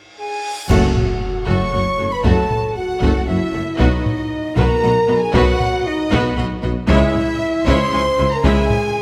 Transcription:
Already playing: reverse cymbal
0.18 G#4 G#5
0.69 F#1 F#2 F#3 A3 F#4 A4 F#5, concert bass drum, taiko, crash, impact
0.96 taiko low-mid
1.46 F#1 F#2 A3 F#4 A4 C#5 C#6, taiko
1.72 F#1 F#2 A3 F#4 C#5 F#5
1.98 F#1 F#2 A3 F#4 A4 C#5
2.11 B4 B5
2.24 F#1 F#2 F#3 A3 F#4 A4 A5, taiko
2.51 taiko low-mid
2.75 F#4 F#5
3.01 F#1 F#2 A3 F#4 A4, taiko
3.27 F#1 F#2 A3 E4 F#4 C#5 E5 F#5
3.53 F#1 F#2 A3 F#4 A4 C#5
3.78 B1 B2 F#3 B3 D#4 F#4 B4 D#5, taiko
4.06 taiko low-mid
4.56 B1 B2 B3 F#4 A#4 B4 A#5, taiko
4.81 B1 B2 B3 F#4 D#5 F#5
5.08 B1 B2 B3 F#4 B4 D#5
5.20 G#4 G#5
5.34 B1 B2 F#3 B3 F#4 B4 F#5, taiko
5.60 taiko low-mid
5.86 D#4 D#5
6.11 B1 B2 B3 F#4 B4, taiko
6.37 B1 B2 B3 F#4 D#5 F#5
6.62 B1 B2 B3 F#4 B4 D#5
6.88 C#2 C#3 E3 G#3 E4 C#5 E5, taiko
7.15 taiko low-mid
7.66 C#2 C#3 G#3 E4 C5 C#5 E5 C6, taiko
7.92 C#2 C#3 G#3 E4 G#5 C#6
8.18 C#2 C#3 G#3 E4 E5 G#5
8.32 A#4 A#5
8.44 C#2 C#3 E3 G#3 E4 G#4 C#5 E5 G#5, taiko
8.70 taiko low-mid

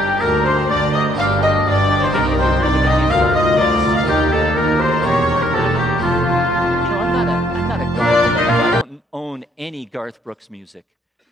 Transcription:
Already playing: G1 G2 A#3 D4 G4 A#5
0.18 A#3 D4 F4 A#4 A#5
0.22 D2 D4
0.45 D4 C5 A#5
0.69 D2 D4 D5 A#5
0.93 D4 D#5 A#5
1.14 B3 D4 G4
1.18 G1 G2 D4 F5 G5
1.41 D4 D#5 G5
1.65 G1 G2 D4 D5 G5
1.90 D4 G5
2.02 C5
2.11 C2 C4 D#4 G4 A#4 G5
2.15 C2
2.38 D#4 C5 G5
2.62 C2 D#4 D5 G5
2.86 D#4 D#5 G5
3.07 A#3 F4 A#4 F5 A#5
3.11 D2 F4
3.34 F4 D#5 A#5
3.58 D2 F4 D5 A#5
3.83 F4 A#5
3.95 F5
4.03 A#3 D#4 G4 A#5
4.08 D#2 D#4 G4
4.31 D#4 A4 A#5
4.56 D#2 D#4 A#4 A#5
4.79 D#4 C5 A#5
5.00 A#3 C#4 G4 C#5
5.04 E1 E2 G4 C#5 A#5
5.27 G4 A#5
5.41 A#4
5.51 E1 E2 G4 A4 A#5
5.75 G4 A#5
5.98 A3 C4 F4 A5
6.02 F1 F2 F4
6.27 F4 A5
6.51 F1 F2 F4 A5
6.76 F4 A5
7.01 F1 F2 F4 A5
7.25 F4 A5
7.50 F1 F2 F4 A5
7.74 F4 A5
7.94 A#3 D4 F4
7.99 A#1 A#2 D4 A#4 D5
8.11 F4 D5
8.24 A#1 A#2 D4 A#4
8.35 D#4 F4 D5 D#5
8.47 A#1 A#2 D4 F4 A#4 F5
8.59 F4 D5
8.71 A#1 A#2 D4 G4 A#4 G5

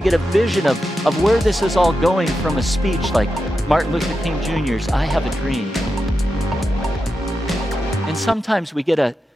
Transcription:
Already playing: C#3 C#4 F4 G#4 C#5 G#5
0.10 F2, closed hi-hat
0.32 closed hi-hat
0.54 snare, closed hi-hat
0.65 snare, low woodblock
0.76 closed hi-hat
0.83 snare
0.97 snare, closed hi-hat
1.08 snare, low woodblock
1.19 C#2, closed hi-hat
1.26 snare
1.41 F1 G#3 C4, kick, closed hi-hat, crash
1.62 F3 C4 F4 C5, closed hi-hat, low woodblock
1.84 F1, closed hi-hat
2.06 closed hi-hat
2.28 F1, snare, clap, closed hi-hat
2.39 F1
2.49 closed hi-hat, low woodblock
2.60 kick
2.71 closed hi-hat
2.93 closed hi-hat
3.04 C2, low woodblock
3.15 F1, kick, closed hi-hat
3.36 F3 C4 F4, closed hi-hat, low woodblock
3.47 kick
3.58 G#1, closed hi-hat
3.80 closed hi-hat
4.02 F1, snare, clap, closed hi-hat
4.13 F1, low woodblock
4.24 closed hi-hat
4.34 F3 C4 F4
4.45 closed hi-hat
4.56 G#1, low woodblock
4.67 closed hi-hat
4.89 G1 A#3 C#4 G4, kick, closed hi-hat
5.10 G3 C#4 G4, closed hi-hat, low woodblock
5.25 A#4
5.32 G1, closed hi-hat
5.37 G4
5.54 closed hi-hat
5.76 G1, snare, clap, closed hi-hat
5.87 G1
5.97 closed hi-hat, low woodblock
6.02 G5
6.08 kick
6.19 closed hi-hat
6.41 closed hi-hat
6.52 C#2, low woodblock
6.63 G1, kick, closed hi-hat
6.84 G3 C#4 G4, closed hi-hat, low woodblock
6.95 kick
7.06 A#1, closed hi-hat
7.28 closed hi-hat
7.49 G1, snare, clap, closed hi-hat
7.60 low woodblock
7.71 closed hi-hat, zap
7.82 G3 C#4 G4
7.93 G2, closed hi-hat
8.04 low woodblock
8.15 closed hi-hat

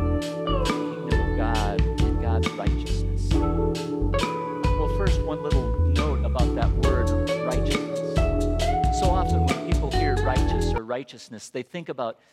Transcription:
Already playing: E1 E3 D4 F#4 A4 B4 D5
0.22 closed hi-hat
0.47 F#1 E3 D4 F#4 A4 B4
0.65 closed hi-hat
0.70 cross-stick
1.11 E1 E3 D4 F#4 A4, kick, closed hi-hat
1.15 A4
1.55 closed hi-hat
1.79 kick
1.98 E1 E3 D4 F#4, kick, closed hi-hat
2.03 A4
2.25 E2
2.43 cross-stick, closed hi-hat
2.67 kick
2.86 F#1, closed hi-hat
3.31 E1 E3 D4 F#4, kick, closed hi-hat
3.35 G#4
3.42 A4
3.75 closed hi-hat
4.01 F#1
4.14 C#5
4.19 B4, closed hi-hat
4.23 cross-stick
4.64 F#1 B4, kick, closed hi-hat
5.07 kick, closed hi-hat
5.50 A1, kick, closed hi-hat
5.78 E2
5.96 C#2, cross-stick, closed hi-hat
6.39 E3 D4 F#4, kick, closed hi-hat
6.43 A4
6.62 F#1, kick
6.83 E1 E3 D4 F#4 C#5, kick, closed hi-hat, maracas
6.87 A4
7.07 maracas
7.27 D5, closed hi-hat
7.51 F#1 E3 D4 F#4 G#4, maracas
7.70 finger snap, closed hi-hat, maracas
7.75 cross-stick
7.90 C#5
7.96 maracas
8.16 E1 E3 D4 F#4 G#4 E5, kick, closed hi-hat, maracas
8.41 maracas
8.59 F#5, closed hi-hat, maracas
8.84 kick, maracas
9.02 E1 E3 D4 F#4, kick, closed hi-hat, maracas
9.07 A4
9.14 B4
9.29 E2, maracas
9.48 finger snap, cross-stick, closed hi-hat, maracas
9.54 E5
9.72 kick, maracas
9.91 F#1 F#4, closed hi-hat
10.17 A4, maracas
10.36 E1 E3 D4 F#4, kick, closed hi-hat, maracas
10.40 G#5
10.55 G#4
10.61 maracas

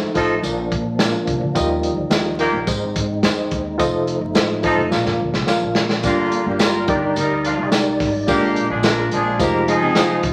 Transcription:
Already playing: F3 A3 D#4
0.02 muted upright bass stroke
0.14 A1 F3 D#4 F4 A4 C5 D#5, kick, closed hi-hat
0.42 A#1 A#2 A#3 D4 F4 A#4 D5, closed hi-hat, tambourine
0.72 A#2, kick, closed hi-hat
0.99 D4 F4 A#4 D5, snare, closed hi-hat, tambourine
1.27 C2, kick, closed hi-hat
1.41 D2
1.55 D#2 D#3 F3 G3 D#4 F4 G4 A#4 D#5, kick, closed hi-hat, tambourine
1.83 closed hi-hat
1.96 D2
2.10 D#2 F4 G4 A#4 D#5, snare, closed hi-hat, tambourine
2.38 D#3 A#3 F4 G4 A#4 D#5, closed hi-hat
2.53 A#1
2.66 G#1 G#2 G#3 C4 D#4 G#4 C5 D#5, kick, closed hi-hat, tambourine
2.96 G#2, kick, closed hi-hat
3.23 F2 D#4 G#4 C5 D#5, snare, closed hi-hat, tambourine
3.51 D#2, kick, closed hi-hat
3.78 F1 F3 A3 F4 A4 C5 D#5, kick, closed hi-hat, tambourine
4.07 closed hi-hat
4.21 G1
4.34 A1 F4 A4 C5 D#5, snare, closed hi-hat, tambourine
4.62 F3 D#4 F4 A4 C5 D#5, kick, closed hi-hat
4.77 F1
4.90 A#1 A#2 F3 A#3 D4 F4 A#4 D5 F5, snare, tambourine
5.05 F2, snare
5.19 D2
5.33 C2, snare
5.47 F4 A#4 D5 F5, muted upright bass stroke, snare, tambourine
5.61 A#1
5.75 A#2, snare
5.89 snare
6.03 G1 G2 D3 G3 A#3 F4 G4 A#4 D5, kick, closed hi-hat, tambourine
6.32 closed hi-hat
6.46 G1 D3 A#3 G4
6.59 G3 F4 G4 A#4 D5, snare, closed hi-hat, tambourine
6.88 G1 G2 D#3 D4 D#4 G4 A#4 D5, kick, closed hi-hat
7.16 D2 G3 D#4 A#4, closed hi-hat, tambourine
7.44 F3 D4 F4, closed hi-hat
7.59 C2
7.71 D#4 G4 A#4 D5, snare, closed hi-hat, tambourine
8.00 G#1, kick, snare, open hi-hat
8.27 A#1 A#2 D3 G#3 A#3 D4 F4 G4 A#4 D5, kick, closed hi-hat, tambourine
8.56 closed hi-hat
8.69 A#1 F3 D4 G#4
8.83 F3 D4 F4 G#4 A#4 D5, snare, closed hi-hat, tambourine
9.11 A#1 F3 D4 G#4, closed hi-hat
9.39 F1 F3 A#3 D#4 F4 G4 G#4 A#4 C5 D#5, kick, closed hi-hat, tambourine
9.68 F3 G#3 D#4 F4 G#4, closed hi-hat
9.82 F1 C4 G#4
9.95 A#3 F4 G4 G#4 C5 D#5, snare, closed hi-hat, tambourine
10.10 G#3 F4
10.23 F1, kick, closed hi-hat

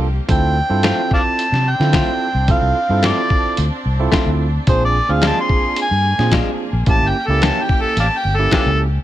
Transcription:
Already playing: C2 F3 A#3 G4
0.28 D2 C4 D4 E4 F4 A4 G5, kick, closed hi-hat
0.69 G2 C4 E4 F4 A4
0.83 A3 C4 F4, snare, closed hi-hat
1.11 D5 F5 A5, kick
1.39 closed hi-hat
1.52 C3, snare
1.70 G5
1.80 D3 C4 E4 F4 A4, snare
1.93 A3 C4 F4, kick, snare, closed hi-hat
2.34 C2
2.48 C4 E4 F4 A4 F5, kick, closed hi-hat
2.61 C2
2.89 G2 C4 E4 F4 A4
3.03 A3 C4 F4 D5, snare, closed hi-hat
3.30 kick
3.57 D2, closed hi-hat
3.85 C2
3.99 C4 E4 F4 A4
4.12 A3 C4 F4, kick, snare, closed hi-hat
4.26 D2
4.67 A#1 A#3 C4 D4 F4 G#4 C5, kick, closed hi-hat
4.85 D5
5.09 D2 C4 D4 F4 G#4 F5
5.22 F3 G#3 D4 F4, snare, closed hi-hat
5.27 A5
5.41 C6
5.49 kick
5.76 closed hi-hat
5.82 G#5
5.91 G2
6.18 A#2 C4 D4 F4 G#4, snare
6.32 F3 G#3 D4 F4, kick, snare, closed hi-hat
6.73 A#1
6.86 A1 A#3 C#4 E4 G4 A5, kick, closed hi-hat
7.01 G1
7.09 G5
7.27 C#2 A#3 C#4 E4 G4 A4
7.42 E3 A#3 C#4 G4 A5, snare, closed hi-hat
7.63 G5
7.69 kick
7.81 A4
7.97 A1 D5 F5 A5, closed hi-hat
8.17 G5
8.25 G1
8.36 A#3 C#4 E4 G4 A4
8.51 E3 A#3 C#4 D4 F4 G4 A4, kick, snare, closed hi-hat
8.66 C#2

